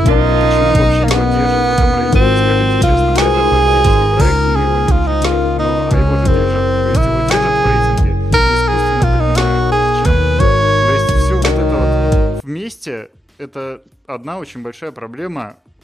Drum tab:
CC |------|------|x-----|------|
HH |x-xx-x|x-xx-x|x-xx-x|x-xx-x|
SD |---o--|---o--|---o--|---o--|
BD |o-o--o|o-o--o|o-o--o|o-o--o|

CC |------|------|
HH |x-xx-x|x-xx-x|
SD |---o--|---o--|
BD |o-o--o|o-o--o|